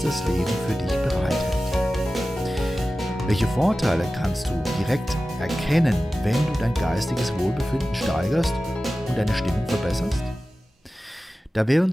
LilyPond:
<<
  \new Staff \with { instrumentName = "Upright piano" } { \time 4/4 \key b \major \tempo 4 = 143 r8 ais'4. cis''4 dis''4 | cis''8 cis''8 ais'8 ais'8 ais'4 r4 | r1 | r1 |
r1 | r1 | r1 | }
  \new Staff \with { instrumentName = "Clean electric guitar" } { \time 4/4 \key b \major <fis' ais'>8. <e' gis'>8. <dis' fis'>8 <cis' gis'>8 <dis' fis'>8 <fis' ais'>4 | <fis' ais'>8. <e' gis'>8. <dis' fis'>8 <cis' gis'>8 <dis' fis'>8 <fis' ais'>4 | <fis' b'>8. <e' gis'>8. <dis' fis'>8 <dis' gis'>8 <dis' fis'>8 <fis' b'>4 | <fis' b'>8. <e' gis'>8. <dis' fis'>8 <dis' gis'>8 <dis' fis'>8 <fis' b'>4 |
<e' ais'>8. <e' gis'>8. <dis' fis'>8 <e' gis'>8 <e' gis'>8 <gis' cis''>4 | <e' ais'>8. <e' gis'>8. <dis' fis'>8 <cis' e'>8 <dis' fis'>8 <e' gis'>4 | dis'8 r2. r8 | }
  \new Staff \with { instrumentName = "Steel-string acoustic guitar" } { \time 4/4 \key b \major <b cis' fis' ais'>8 <cis' fis' ais'>8 <b cis' fis' ais'>8 <cis' fis' ais'>8 <b cis' fis' ais'>8 <cis' fis' ais'>8 <b cis' fis' ais'>8 <cis' fis' ais'>8 | <b cis' fis' ais'>8 <cis' fis' ais'>8 <b cis' fis' ais'>8 <cis' fis' ais'>8 <b cis' fis' ais'>8 <cis' fis' ais'>8 <b cis' fis' ais'>8 <cis' fis' ais'>8 | <b, dis fis b dis' b'>8 <fis b dis' b'>8 <b, dis fis b dis' b'>8 <fis b dis' b'>8 <fis b dis' b'>8 <fis b dis' b'>8 <b, dis fis b dis' b'>8 <fis b dis' b'>8 | <b, dis fis b dis' b'>8 <fis b dis' b'>8 <b, dis fis b dis' b'>8 <fis b dis' b'>8 <fis b dis' b'>8 <fis b dis' b'>8 <b, dis fis b dis' b'>8 <fis b dis' b'>8 |
<b e' gis' cis''>8 <e' gis' cis''>8 <b e' gis' cis''>8 <e' gis' cis''>8 <b e' gis' cis''>8 <e' gis' cis''>8 <b e' gis' cis''>8 <e' gis' cis''>8 | <b e' gis' cis''>8 <e' gis' cis''>8 <b e' gis' cis''>8 <e' gis' cis''>8 <b e' gis' cis''>8 <e' gis' cis''>8 <b e' gis' cis''>8 <e' gis' cis''>8 | <b, fis b dis' fis' b'>8 r2. r8 | }
  \new Staff \with { instrumentName = "Fingered electric bass" } { \clef bass \time 4/4 \key b \major b,,8 b,,8 b,,8 b,,8 b,,8 b,,8 b,,8 b,,8 | b,,8 b,,8 b,,8 b,,8 b,,8 b,,8 b,,8 b,,8 | b,,8 b,,8 b,,8 b,,8 b,,8 b,,8 b,,8 b,,8 | b,,8 b,,8 b,,8 b,,8 b,,8 b,,8 b,,8 b,,8 |
b,,8 b,,8 b,,8 b,,8 b,,8 b,,8 b,,8 b,,8 | b,,8 b,,8 b,,8 b,,8 b,,8 b,,8 b,,8 b,,8 | b,,8 r2. r8 | }
  \new DrumStaff \with { instrumentName = "Drums" } \drummode { \time 4/4 <hho hhp>8 <hho hhp bd>8 <hho hhp sn>8 <hho hhp>8 <hho hhp bd>8 <hho hhp bd>8 <hho hhp sn>8 <hho hhp bd>8 | <hho hhp bd>8 <hho hhp bd>8 <hho hhp sn>8 <hho hhp>8 <hho hhp bd>8 <hho hhp bd>8 sn16 tommh16 toml16 tomfh16 | <hh bd>8 hh8 <hh sn>8 hh8 <hh bd>8 <hh bd>8 <hh sn>8 hh8 | <hh bd>8 hh8 <hh sn>8 hh8 <hh bd>8 <hh bd>8 <hh sn>8 <hh bd>8 |
<hh bd>8 hh8 <hh sn>8 hh8 <hh bd>8 <hh bd>8 <hh sn>8 hh8 | <hh bd>8 hh8 <hh sn>8 hh8 <hh bd>8 <hh bd>8 <hh sn>8 <hho bd>8 | bd4 r4 r4 r4 | }
>>